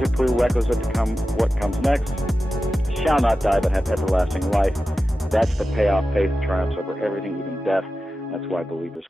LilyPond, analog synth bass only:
\new Staff \with { instrumentName = "Analog synth bass" } { \clef bass \time 4/4 \key cis \minor \tempo 4 = 134 r16 a,,16 a,,16 a,,16 r16 a,,16 a,,16 a,,16 r16 a,,16 a,,16 a,,16 r16 a,,16 a,,16 a,,16 | r16 fis,,16 fis,,16 fis,,16 r16 fis,,16 fis,,16 fis,,16 r16 fis,,16 fis,,16 fis,,16 r16 fis,,16 fis,,16 fis,,16 | r16 dis,16 dis,16 dis,16 r16 dis,16 dis,16 dis,16 r16 dis,16 dis,16 dis,16 r16 dis,16 dis,16 dis,16 | cis,2. r4 |
r1 | }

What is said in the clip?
a prerequisite to come what comes next, shall not die but have everlasting life. That's the payoff. Faith triumphs over everything, even death. That's why believers